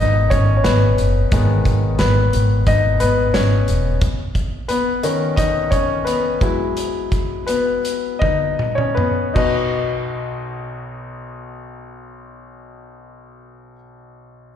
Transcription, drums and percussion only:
0.31 kick medium
0.31 closed hi-hat medium
0.64 snare medium
0.64 closed hi-hat medium
0.98 closed hi-hat medium
1.32 kick loud
1.32 closed hi-hat medium
1.65 kick medium
1.65 closed hi-hat medium
1.99 snare loud
1.99 closed hi-hat medium
2.33 closed hi-hat medium
2.67 kick medium
2.67 closed hi-hat medium
3.00 closed hi-hat medium
3.34 snare medium
3.34 closed hi-hat medium
3.68 closed hi-hat medium
4.01 kick loud
4.01 closed hi-hat medium
4.35 kick medium
4.35 closed hi-hat soft
4.69 closed hi-hat medium
5.03 closed hi-hat medium
5.37 kick medium
5.37 closed hi-hat medium
5.72 kick medium
5.72 closed hi-hat medium
6.07 closed hi-hat medium
6.41 kick medium
6.41 closed hi-hat soft
6.77 closed hi-hat medium
7.12 kick medium
7.12 closed hi-hat soft
7.48 closed hi-hat medium
7.85 closed hi-hat medium
8.22 kick medium
8.22 high tom soft
8.59 mid tom medium
8.78 mid tom soft
8.97 mid tom medium
9.36 kick medium
9.36 crash medium

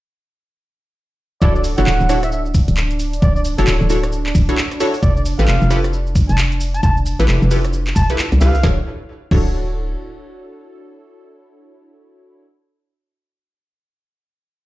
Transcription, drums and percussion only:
1.42 kick loud
1.42 shaker soft
1.55 shaker soft
1.64 open hi-hat loud
1.64 shaker medium
1.78 closed hi-hat medium
1.78 shaker soft
1.87 clap loud
1.87 shaker soft
2.00 shaker soft
2.09 cross-stick medium
2.09 open hi-hat loud
2.09 shaker medium
2.23 cross-stick medium
2.23 closed hi-hat medium
2.23 shaker soft
2.32 shaker soft
2.46 shaker soft
2.54 kick loud
2.54 open hi-hat loud
2.54 shaker medium
2.68 closed hi-hat medium
2.68 shaker soft
2.77 clap loud
2.77 shaker soft
2.91 closed hi-hat medium
2.91 shaker soft
3.00 open hi-hat loud
3.00 shaker medium
3.13 closed hi-hat medium
3.13 shaker soft
3.22 kick loud
3.22 shaker soft
3.36 shaker soft
3.45 open hi-hat loud
3.45 shaker medium
3.58 closed hi-hat medium
3.58 shaker soft
3.67 clap loud
3.67 shaker soft
3.81 shaker soft
3.90 open hi-hat loud
3.90 shaker medium
4.03 cross-stick medium
4.03 closed hi-hat medium
4.03 shaker soft
4.12 shaker soft
4.26 clap medium
4.26 shaker soft
4.35 kick loud
4.35 open hi-hat loud
4.35 shaker medium
4.49 closed hi-hat medium
4.49 shaker soft
4.58 clap loud
4.58 shaker soft
4.72 cross-stick soft
4.72 closed hi-hat medium
4.72 shaker soft
4.80 open hi-hat loud
4.80 shaker medium
4.94 open hi-hat medium
4.94 shaker soft
5.03 kick loud
5.03 shaker soft
5.17 shaker soft
5.26 open hi-hat loud
5.26 shaker medium
5.39 closed hi-hat medium
5.39 shaker soft
5.48 clap loud
5.48 shaker soft
5.62 shaker soft
5.71 cross-stick medium
5.71 open hi-hat loud
5.71 shaker medium
5.84 cross-stick medium
5.84 closed hi-hat medium
5.84 shaker soft
5.93 shaker soft
6.07 shaker soft
6.16 kick loud
6.16 open hi-hat loud
6.16 shaker medium
6.29 closed hi-hat medium
6.29 shaker soft
6.38 clap loud
6.38 shaker soft
6.52 closed hi-hat soft
6.52 shaker soft
6.61 open hi-hat loud
6.61 shaker medium
6.75 closed hi-hat medium
6.75 shaker soft
6.83 kick loud
6.83 shaker soft
6.97 shaker soft
7.06 open hi-hat loud
7.06 shaker medium
7.20 closed hi-hat medium
7.20 shaker soft
7.28 clap loud
7.28 shaker soft
7.42 shaker soft
7.51 open hi-hat loud
7.51 shaker medium
7.65 cross-stick medium
7.65 closed hi-hat medium
7.65 shaker soft
7.73 shaker soft
7.87 clap medium
7.87 shaker soft
7.96 kick loud
7.96 open hi-hat loud
7.96 shaker medium
8.10 closed hi-hat medium
8.10 shaker soft
8.19 clap loud
8.19 shaker soft
8.32 cross-stick soft
8.32 closed hi-hat medium
8.32 shaker soft
8.41 open hi-hat loud
8.41 shaker medium
8.55 open hi-hat medium
8.55 shaker soft
8.63 kick loud
8.63 snare medium
9.31 kick loud
9.31 crash medium

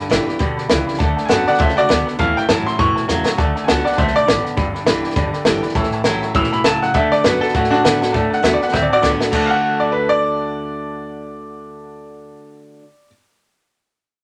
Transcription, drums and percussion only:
0.11 snare loud
0.11 hi-hat pedal loud
0.29 snare soft
0.40 kick loud
0.40 snare soft
0.58 snare soft
0.70 snare loud
0.70 hi-hat pedal medium
0.88 snare soft
0.93 snare soft
1.00 kick loud
1.00 snare soft
1.18 snare soft
1.30 snare loud
1.30 hi-hat pedal loud
1.47 snare soft
1.53 snare soft
1.60 kick loud
1.60 snare soft
1.69 snare soft
1.77 snare soft
1.90 snare loud
1.90 hi-hat pedal medium
2.07 snare soft
2.19 kick loud
2.19 snare soft
2.37 snare soft
2.49 snare loud
2.49 hi-hat pedal medium
2.67 snare soft
2.79 kick loud
2.79 snare soft
2.96 snare soft
3.09 snare medium
3.09 hi-hat pedal medium
3.26 snare medium
3.38 kick loud
3.38 snare soft
3.56 snare soft
3.68 snare loud
3.68 hi-hat pedal medium
3.86 snare soft
3.92 snare soft
3.98 kick loud
3.98 snare soft
4.07 snare soft
4.16 snare soft
4.28 snare loud
4.28 hi-hat pedal medium
4.45 snare soft
4.57 kick loud
4.57 snare soft
4.75 snare soft
4.87 snare loud
4.87 hi-hat pedal medium
5.04 snare soft
5.10 snare soft
5.16 kick loud
5.16 snare soft
5.33 snare soft
5.45 snare loud
5.45 hi-hat pedal medium
5.62 snare soft
5.69 snare soft
5.74 kick loud
5.74 snare soft
5.83 snare soft
5.91 snare soft
6.04 snare loud
6.04 hi-hat pedal medium
6.22 snare soft
6.34 kick loud
6.34 snare soft
6.43 snare soft
6.52 snare soft
6.64 snare loud
6.64 hi-hat pedal medium
6.82 snare soft
6.94 kick loud
6.94 snare soft
7.12 snare soft
7.24 snare loud
7.24 hi-hat pedal medium
7.42 snare soft
7.48 snare soft
7.54 kick loud
7.54 snare soft
7.64 snare soft
7.73 snare soft
7.85 snare loud
7.85 hi-hat pedal medium
8.02 snare medium
8.14 kick loud
8.14 snare soft
8.32 snare soft
8.44 snare loud
8.44 hi-hat pedal medium
8.62 snare soft
8.68 snare soft
8.74 kick loud
8.74 snare medium
9.03 snare medium
9.03 hi-hat pedal medium
9.20 snare medium
9.33 kick loud
9.33 crash medium

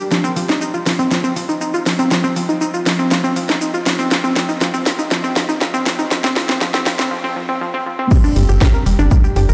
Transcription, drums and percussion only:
0.11 snare soft
0.11 shaker medium
0.24 shaker soft
0.36 open hi-hat loud
0.36 shaker medium
0.49 snare soft
0.49 shaker soft
0.61 shaker medium
0.74 shaker soft
0.86 snare medium
0.86 open hi-hat loud
0.86 shaker medium
0.99 shaker soft
1.11 snare medium
1.11 shaker medium
1.24 shaker soft
1.36 open hi-hat loud
1.36 shaker medium
1.49 shaker soft
1.61 shaker medium
1.74 shaker soft
1.86 snare medium
1.86 open hi-hat medium
1.86 shaker soft
1.99 shaker soft
2.11 snare medium
2.11 shaker medium
2.24 shaker soft
2.36 open hi-hat loud
2.36 shaker medium
2.49 shaker soft
2.61 shaker medium
2.74 shaker soft
2.86 snare medium
2.86 open hi-hat loud
2.86 shaker medium
2.99 shaker soft
3.11 snare medium
3.11 shaker medium
3.24 shaker soft
3.36 open hi-hat loud
3.36 shaker medium
3.49 snare medium
3.49 shaker soft
3.61 shaker medium
3.74 shaker soft
3.86 snare medium
3.86 open hi-hat loud
3.86 shaker medium
3.99 shaker soft
4.11 snare medium
4.11 shaker medium
4.24 shaker soft
4.36 snare medium
4.36 open hi-hat loud
4.36 shaker medium
4.49 shaker soft
4.61 snare medium
4.61 shaker medium
4.74 shaker soft
4.86 snare medium
4.86 open hi-hat loud
4.86 shaker medium
4.99 shaker soft
5.11 snare medium
5.11 shaker medium
5.24 shaker soft
5.36 snare medium
5.36 open hi-hat loud
5.36 shaker medium
5.49 shaker soft
5.61 snare medium
5.61 shaker medium
5.74 shaker soft
5.86 snare medium
5.86 open hi-hat medium
5.86 shaker medium
5.99 shaker soft
6.11 snare medium
6.11 shaker medium
6.24 snare medium
6.24 shaker soft
6.36 snare loud
6.36 open hi-hat loud
6.36 shaker medium
6.49 snare medium
6.49 shaker soft
6.61 snare medium
6.61 shaker medium
6.74 snare medium
6.74 shaker soft
6.86 snare loud
6.86 open hi-hat loud
6.86 shaker medium
6.99 snare medium
6.99 shaker soft
8.11 kick loud
8.11 crash loud
8.11 shaker medium
8.24 shaker soft
8.36 open hi-hat loud
8.36 shaker medium
8.49 shaker soft
8.61 kick loud
8.61 snare loud
8.61 shaker medium
8.74 shaker soft
8.86 open hi-hat loud
8.86 shaker medium
8.99 shaker soft
9.11 kick loud
9.11 shaker medium
9.24 shaker soft
9.36 open hi-hat loud
9.36 shaker medium
9.49 shaker soft

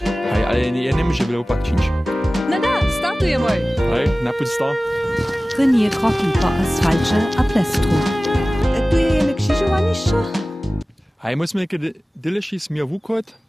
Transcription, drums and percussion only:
0.06 snare loud
0.06 clap medium
0.06 closed hi-hat medium
0.35 kick loud
0.35 closed hi-hat medium
0.53 closed hi-hat soft
0.64 closed hi-hat medium
0.92 kick medium
0.92 closed hi-hat medium
1.10 closed hi-hat medium
1.20 snare loud
1.20 clap loud
1.20 clap medium
1.20 closed hi-hat medium
1.49 closed hi-hat medium
1.67 closed hi-hat soft
1.78 kick loud
1.78 closed hi-hat medium
2.06 closed hi-hat medium
2.24 kick medium
2.24 closed hi-hat medium
2.35 snare loud
2.35 clap medium
2.35 clap loud
2.35 closed hi-hat medium
2.63 closed hi-hat medium
2.81 kick medium
2.81 closed hi-hat soft
2.92 closed hi-hat medium
3.20 kick medium
3.20 closed hi-hat medium
3.38 closed hi-hat medium
3.49 snare loud
3.49 clap loud
3.49 clap medium
3.49 closed hi-hat medium
3.77 kick medium
3.77 closed hi-hat medium
3.95 closed hi-hat soft
4.06 kick loud
4.06 snare medium
6.35 kick loud
6.35 closed hi-hat medium
6.35 crash medium
6.63 closed hi-hat medium
6.81 kick loud
6.81 closed hi-hat medium
6.92 snare loud
6.92 clap loud
6.92 clap medium
6.92 closed hi-hat medium
7.20 closed hi-hat medium
7.38 kick medium
7.38 closed hi-hat soft
7.49 closed hi-hat medium
7.77 kick medium
7.77 closed hi-hat medium
7.95 closed hi-hat medium
8.06 snare loud
8.06 clap medium
8.06 clap loud
8.06 closed hi-hat medium
8.34 kick medium
8.34 closed hi-hat medium
8.53 closed hi-hat soft
8.63 kick loud
8.63 closed hi-hat medium
8.92 kick loud
8.92 closed hi-hat medium
9.10 kick loud
9.10 closed hi-hat medium
9.20 snare loud
9.20 clap medium
9.20 closed hi-hat medium
9.49 kick loud
9.49 closed hi-hat medium
9.67 closed hi-hat medium
9.78 closed hi-hat medium
10.06 kick medium
10.06 closed hi-hat medium
10.24 closed hi-hat medium
10.35 snare loud
10.35 clap loud
10.35 clap medium
10.35 closed hi-hat medium
10.63 closed hi-hat medium

